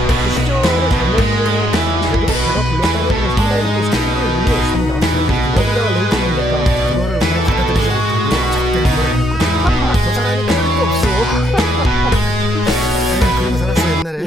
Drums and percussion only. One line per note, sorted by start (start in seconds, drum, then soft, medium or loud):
0.09 kick loud
0.09 cowbell medium
0.09 crash medium
0.36 snare soft
0.36 cowbell medium
0.36 crash medium
0.63 snare loud
0.63 cowbell medium
0.63 crash medium
0.90 kick loud
0.90 crash medium
1.18 kick loud
1.18 cowbell medium
1.18 crash medium
1.46 cowbell medium
1.46 crash medium
1.73 snare loud
1.73 cowbell medium
1.73 crash medium
2.02 snare medium
2.14 kick medium
2.28 kick loud
2.28 crash loud
2.83 snare loud
2.83 open hi-hat medium
3.10 kick medium
3.37 kick loud
3.37 open hi-hat medium
3.92 snare loud
3.92 open hi-hat medium
4.47 kick loud
4.47 open hi-hat medium
5.01 snare loud
5.01 open hi-hat medium
5.29 kick loud
5.56 kick loud
5.56 open hi-hat medium
6.11 snare loud
6.11 open hi-hat medium
6.66 kick loud
6.66 open hi-hat medium
7.20 snare loud
7.20 open hi-hat soft
7.48 kick loud
7.76 kick loud
7.76 open hi-hat medium
8.31 snare loud
8.31 open hi-hat medium
8.85 kick loud
8.85 open hi-hat medium
9.40 snare loud
9.40 open hi-hat medium
9.67 kick loud
9.94 kick loud
9.94 open hi-hat medium
10.49 snare loud
10.49 open hi-hat medium
10.64 snare soft
11.03 kick loud
11.03 crash loud
11.03 cowbell medium
11.57 snare loud
11.57 open hi-hat medium
11.57 cowbell medium
11.85 kick loud
12.12 kick loud
12.12 open hi-hat medium
12.12 cowbell loud
12.67 snare loud
12.67 open hi-hat medium
12.67 cowbell medium
12.82 snare soft
13.22 kick loud
13.22 open hi-hat medium
13.22 cowbell medium
13.76 snare loud
13.76 open hi-hat medium
13.76 cowbell medium